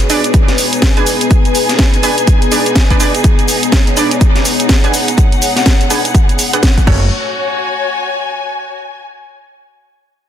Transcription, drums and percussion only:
0.00 closed hi-hat, cabasa
0.10 open hi-hat, cabasa
0.24 closed hi-hat, cabasa
0.34 kick, closed hi-hat, cabasa
0.48 snare, closed hi-hat, cabasa
0.58 open hi-hat, cabasa
0.73 closed hi-hat, cabasa
0.82 kick, snare, closed hi-hat, cabasa
0.97 closed hi-hat, cabasa
1.06 open hi-hat, cabasa
1.21 closed hi-hat, cabasa
1.31 kick, closed hi-hat, cabasa
1.45 closed hi-hat, cabasa
1.55 open hi-hat, cabasa
1.69 snare, closed hi-hat, cabasa
1.79 kick, snare, closed hi-hat, cabasa
1.94 closed hi-hat, cabasa
2.03 open hi-hat, cabasa
2.18 closed hi-hat, cabasa
2.27 kick, closed hi-hat, cabasa
2.42 closed hi-hat, cabasa
2.52 open hi-hat, cabasa
2.66 closed hi-hat, cabasa
2.75 kick, snare, closed hi-hat, cabasa
2.90 kick, closed hi-hat, cabasa
3.00 open hi-hat, cabasa
3.15 closed hi-hat, cabasa
3.24 kick, closed hi-hat, cabasa
3.39 closed hi-hat, cabasa
3.48 open hi-hat, cabasa
3.63 closed hi-hat, cabasa
3.72 kick, snare, closed hi-hat, cabasa
3.87 closed hi-hat, cabasa
3.97 open hi-hat, cabasa
4.11 closed hi-hat, cabasa
4.21 kick, closed hi-hat, cabasa
4.35 snare, closed hi-hat, cabasa
4.45 open hi-hat, cabasa
4.60 closed hi-hat, cabasa
4.69 kick, snare, closed hi-hat, cabasa
4.84 closed hi-hat, cabasa
4.94 open hi-hat, cabasa
5.08 closed hi-hat, cabasa
5.18 kick, closed hi-hat, cabasa
5.32 closed hi-hat, cabasa
5.42 open hi-hat, cabasa
5.56 snare, closed hi-hat, cabasa
5.66 kick, snare, closed hi-hat, cabasa
5.81 closed hi-hat, cabasa
5.90 open hi-hat, cabasa
6.05 closed hi-hat, cabasa
6.15 kick, closed hi-hat, cabasa
6.29 closed hi-hat, cabasa
6.39 open hi-hat, cabasa
6.53 closed hi-hat, cabasa
6.63 kick, snare, closed hi-hat, cabasa
6.78 kick, closed hi-hat, cabasa
6.87 kick, crash

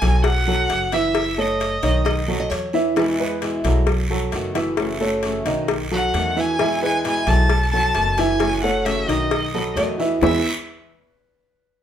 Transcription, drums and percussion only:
0.02 cowbell, short guiro
0.24 cowbell, long guiro
0.70 cowbell, short guiro
0.92 cowbell, short guiro
1.15 cowbell, long guiro
1.60 cowbell, short guiro
1.83 cowbell, short guiro
2.06 cowbell, long guiro
2.51 cowbell, short guiro
2.73 short guiro
2.96 cowbell, long guiro
3.42 cowbell, short guiro
3.64 cowbell, short guiro
3.87 cowbell, long guiro
4.32 cowbell, short guiro
4.55 cowbell, short guiro
4.77 cowbell, long guiro
5.23 cowbell, short guiro
5.46 cowbell, short guiro
5.68 cowbell, long guiro
6.14 cowbell, short guiro
6.37 short guiro
6.59 cowbell, long guiro
7.05 cowbell, short guiro
7.27 cowbell, short guiro
7.50 cowbell, long guiro
7.94 cowbell, short guiro
8.17 cowbell, short guiro
8.40 cowbell, long guiro
8.86 cowbell, short guiro
9.09 cowbell, short guiro
9.31 cowbell, long guiro
9.77 cowbell, short guiro
10.00 short guiro
10.21 low bongo, long guiro

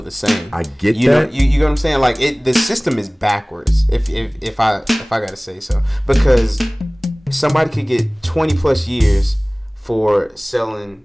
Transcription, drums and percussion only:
0.26 snare, closed hi-hat
0.64 closed hi-hat
1.02 closed hi-hat
1.39 kick, closed hi-hat
1.77 closed hi-hat
2.15 closed hi-hat
2.53 snare, closed hi-hat
2.91 closed hi-hat
3.30 closed hi-hat
3.67 kick, closed hi-hat
4.06 closed hi-hat
4.46 closed hi-hat
4.87 snare, closed hi-hat
5.28 closed hi-hat
5.70 kick, closed hi-hat
6.13 kick, snare, closed hi-hat
6.37 snare
6.58 snare, closed hi-hat
6.81 high tom
7.04 closed hi-hat, high tom
7.27 mid tom
7.50 closed hi-hat, mid tom
7.74 mid tom
7.99 closed hi-hat, mid tom
8.24 floor tom
8.50 closed hi-hat, floor tom
8.75 floor tom
9.00 kick, floor tom, open hi-hat

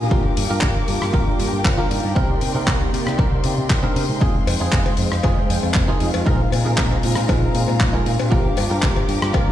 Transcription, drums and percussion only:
0.11 kick
0.37 open hi-hat
0.61 kick, clap
0.88 open hi-hat
1.02 cross-stick
1.14 kick
1.40 open hi-hat
1.65 kick, clap
1.91 open hi-hat
2.16 kick
2.41 open hi-hat
2.67 kick, clap
2.94 open hi-hat
3.07 cross-stick
3.19 kick
3.44 open hi-hat
3.70 kick, clap
3.96 open hi-hat
4.21 kick
4.47 open hi-hat, cowbell
4.72 kick, clap
4.86 cowbell
4.97 open hi-hat
5.12 cross-stick
5.23 kick, cowbell
5.50 open hi-hat
5.63 cowbell
5.74 kick, clap
6.00 open hi-hat
6.14 cowbell
6.26 kick
6.52 open hi-hat, cowbell
6.78 kick, clap
6.91 cowbell
7.03 open hi-hat
7.15 cross-stick
7.29 kick, cowbell
7.55 open hi-hat
7.68 cowbell
7.80 kick, clap
8.06 open hi-hat
8.20 cowbell
8.32 kick
8.57 open hi-hat, cowbell
8.82 kick, clap
8.96 cowbell
9.09 open hi-hat
9.22 cross-stick
9.34 kick, cowbell

